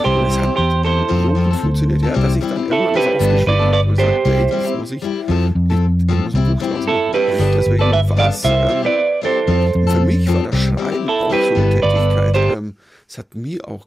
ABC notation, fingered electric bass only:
X:1
M:4/4
L:1/8
Q:"Swing 16ths" 1/4=115
K:C
V:1 name="Fingered electric bass" clef=bass
C,,2 E,,2 F,,2 D,,2 | C,, z3 G,,, G,,,3 | C,, z3 F,, F,,3 | C,, z3 G,,, G,,,3 |
C,, z3 F,, F,,3 | C,, z3 G,,, G,,,3 |]